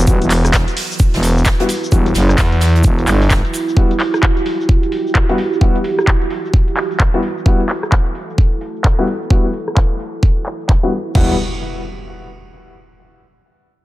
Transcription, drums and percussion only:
0.07 kick loud
0.07 closed hi-hat medium
0.07 cabasa medium
0.07 shaker medium
0.22 closed hi-hat medium
0.22 cabasa soft
0.30 clap medium
0.30 open hi-hat loud
0.30 shaker medium
0.45 cross-stick medium
0.45 closed hi-hat soft
0.45 cabasa medium
0.53 kick loud
0.53 snare loud
0.53 clap loud
0.53 closed hi-hat medium
0.53 cabasa medium
0.53 shaker medium
0.68 closed hi-hat soft
0.68 cabasa soft
0.77 open hi-hat loud
0.77 open hi-hat medium
0.92 cabasa medium
0.99 kick loud
0.99 closed hi-hat medium
0.99 cabasa medium
0.99 shaker medium
1.14 snare medium
1.14 closed hi-hat soft
1.14 cabasa soft
1.23 open hi-hat loud
1.23 shaker medium
1.38 cabasa medium
1.45 kick loud
1.45 snare loud
1.45 clap loud
1.45 closed hi-hat medium
1.45 cabasa medium
1.45 shaker medium
1.60 closed hi-hat soft
1.60 closed hi-hat medium
1.60 cabasa soft
1.69 open hi-hat loud
1.69 shaker medium
1.84 cabasa medium
1.92 kick loud
1.92 closed hi-hat medium
1.92 cabasa medium
1.92 shaker medium
2.06 closed hi-hat medium
2.06 cabasa soft
2.14 snare soft
2.14 open hi-hat loud
2.14 shaker medium
2.29 cross-stick medium
2.29 closed hi-hat soft
2.29 cabasa medium
2.38 kick loud
2.38 snare loud
2.38 clap loud
2.38 closed hi-hat medium
2.38 cabasa medium
2.38 shaker medium
2.52 closed hi-hat soft
2.52 cabasa soft
2.61 snare medium
2.61 open hi-hat loud
2.61 shaker medium
2.75 closed hi-hat soft
2.75 cabasa medium
2.83 kick loud
2.83 closed hi-hat medium
2.83 cabasa medium
2.83 shaker medium
2.99 closed hi-hat soft
2.99 cabasa soft
3.07 clap medium
3.07 open hi-hat loud
3.07 shaker medium
3.22 open hi-hat medium
3.22 cabasa medium
3.30 kick loud
3.30 snare loud
3.30 clap loud
3.30 cabasa medium
3.30 shaker medium
3.45 closed hi-hat medium
3.45 cabasa soft
3.54 open hi-hat loud
3.54 shaker medium
3.69 cabasa medium
3.77 kick loud
3.77 closed hi-hat medium
3.77 cabasa medium
3.91 closed hi-hat medium
3.91 cabasa soft
4.00 clap medium
4.00 open hi-hat loud
4.14 cross-stick medium
4.14 closed hi-hat soft
4.14 cabasa medium
4.23 kick loud
4.23 clap loud
4.23 closed hi-hat medium
4.23 cabasa medium
4.37 closed hi-hat soft
4.37 cabasa soft
4.46 open hi-hat loud
4.61 cabasa medium
4.69 kick loud
4.69 closed hi-hat medium
4.69 cabasa medium
4.83 closed hi-hat soft
4.83 cabasa soft
4.92 open hi-hat loud
5.07 cabasa medium
5.15 kick loud
5.15 clap loud
5.29 closed hi-hat medium
5.29 cabasa soft
5.38 open hi-hat loud
5.53 cabasa medium
5.61 kick loud
5.61 closed hi-hat medium
5.61 cabasa medium
5.75 closed hi-hat medium
5.75 cabasa soft
5.84 open hi-hat loud
5.99 cross-stick medium
5.99 closed hi-hat soft
5.99 cabasa medium
6.07 kick loud
6.07 clap loud
6.22 closed hi-hat medium
6.22 cabasa soft
6.30 open hi-hat loud
6.45 cabasa medium
6.54 kick loud
6.54 closed hi-hat medium
6.68 closed hi-hat medium
6.68 cabasa soft
6.77 clap medium
6.77 open hi-hat loud
6.91 open hi-hat medium
6.91 cabasa medium
7.00 kick loud
7.00 clap loud
7.14 closed hi-hat medium
7.14 cabasa soft
7.23 open hi-hat loud
7.38 cabasa medium
7.46 kick loud
7.60 closed hi-hat medium
7.60 cabasa soft
7.69 clap medium
7.69 open hi-hat loud
7.83 cross-stick medium
7.83 closed hi-hat soft
7.83 cabasa medium
7.92 kick loud
7.92 clap loud
8.06 closed hi-hat medium
8.15 open hi-hat loud
8.30 cabasa medium
8.38 kick loud
8.38 closed hi-hat medium
8.52 closed hi-hat medium
8.52 cabasa soft
8.61 open hi-hat loud
8.76 cabasa medium
8.84 kick loud
8.84 clap loud
8.98 closed hi-hat medium
9.07 open hi-hat loud
9.22 cabasa medium
9.30 kick loud
9.45 closed hi-hat medium
9.53 open hi-hat loud
9.68 cross-stick medium
9.68 closed hi-hat soft
9.68 cabasa medium
9.77 kick loud
9.77 clap loud
9.91 closed hi-hat medium
10.00 open hi-hat loud
10.15 cabasa medium
10.23 kick loud
10.37 closed hi-hat medium
10.46 clap medium
10.46 open hi-hat loud
10.60 open hi-hat medium
10.60 cabasa medium
10.69 kick loud
10.69 clap loud
10.92 open hi-hat loud
11.06 closed hi-hat soft
11.06 cabasa medium
11.15 kick loud
11.15 floor tom loud
11.15 crash medium

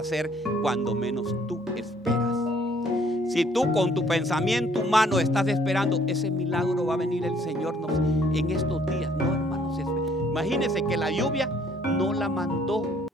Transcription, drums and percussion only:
0.25 kendang slap soft
0.46 kendang low medium
0.87 kendang low soft
1.07 kendang slap soft
1.28 kendang low medium
1.67 kendang high medium
2.07 kendang high medium
2.07 kendang low medium
2.26 kendang slap soft
2.86 kendang high medium
3.05 kendang slap soft
3.45 kendang slap soft
3.62 kendang low medium
4.01 kendang low soft
4.20 kendang slap soft
4.38 kendang low medium
4.76 kendang high medium
5.11 kendang high medium
5.11 kendang low medium
5.30 kendang slap soft
5.66 kendang slap soft
5.84 kendang high medium
6.01 kendang slap soft
6.37 kendang slap soft
6.54 kendang low soft
6.70 kendang slap soft
6.88 kendang low soft
7.06 kendang slap soft
7.22 kendang low soft
7.39 kendang slap soft
7.55 kendang high soft
7.88 kendang high medium
8.38 kendang slap soft
8.55 kendang high medium
8.55 kendang low medium
8.88 kendang high medium
9.04 kendang slap soft
9.20 kendang high medium
9.20 kendang low medium
9.37 kendang slap soft
9.70 kendang slap soft
10.20 kendang low medium
10.52 kendang high medium
10.86 kendang low medium
11.02 kendang slap soft
11.18 kendang high medium
11.18 kendang low medium
11.51 kendang low medium
11.67 kendang slap soft
12.01 kendang slap soft
12.33 kendang slap soft
12.50 kendang low soft
12.84 kendang high soft

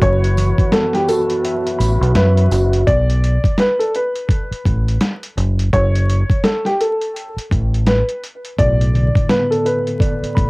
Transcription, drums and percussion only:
0.01 kick loud
0.01 closed hi-hat loud
0.24 closed hi-hat medium
0.37 closed hi-hat medium
0.37 tambourine medium
0.58 kick loud
0.58 closed hi-hat medium
0.72 snare loud
0.72 closed hi-hat medium
0.93 snare soft
0.93 closed hi-hat medium
1.09 closed hi-hat medium
1.09 tambourine medium
1.30 closed hi-hat medium
1.45 closed hi-hat medium
1.67 closed hi-hat medium
1.80 closed hi-hat medium
1.80 tambourine medium
2.03 closed hi-hat medium
2.15 snare loud
2.15 closed hi-hat medium
2.37 closed hi-hat medium
2.51 closed hi-hat medium
2.51 tambourine medium
2.73 closed hi-hat medium
2.87 kick loud
2.87 closed hi-hat loud
3.10 closed hi-hat medium
3.24 closed hi-hat medium
3.44 kick loud
3.44 closed hi-hat medium
3.58 snare loud
3.58 closed hi-hat medium
3.80 closed hi-hat soft
3.95 closed hi-hat medium
4.16 closed hi-hat medium
4.29 kick medium
4.29 closed hi-hat medium
4.52 closed hi-hat medium
4.66 kick loud
4.66 closed hi-hat medium
4.88 closed hi-hat soft
5.01 snare loud
5.01 closed hi-hat medium
5.23 closed hi-hat medium
5.38 closed hi-hat medium
5.59 closed hi-hat medium
5.73 kick loud
5.73 closed hi-hat loud
5.95 closed hi-hat medium
6.09 closed hi-hat medium
6.30 kick medium
6.30 closed hi-hat soft
6.44 snare loud
6.44 closed hi-hat medium
6.65 snare soft
6.65 closed hi-hat soft
6.81 closed hi-hat medium
7.01 closed hi-hat medium
7.16 closed hi-hat medium
7.38 closed hi-hat medium
7.51 kick medium
7.51 closed hi-hat medium
7.74 closed hi-hat soft
7.87 snare loud
7.87 closed hi-hat medium
8.09 closed hi-hat medium
8.24 closed hi-hat medium
8.45 closed hi-hat medium
8.59 kick loud
8.59 closed hi-hat loud
8.81 closed hi-hat medium
8.95 closed hi-hat medium
9.15 kick medium
9.15 closed hi-hat medium
9.29 snare loud
9.29 closed hi-hat medium
9.52 closed hi-hat soft
9.66 closed hi-hat medium
9.87 closed hi-hat medium
10.00 kick medium
10.00 closed hi-hat medium
10.24 closed hi-hat medium
10.37 kick medium
10.37 closed hi-hat medium

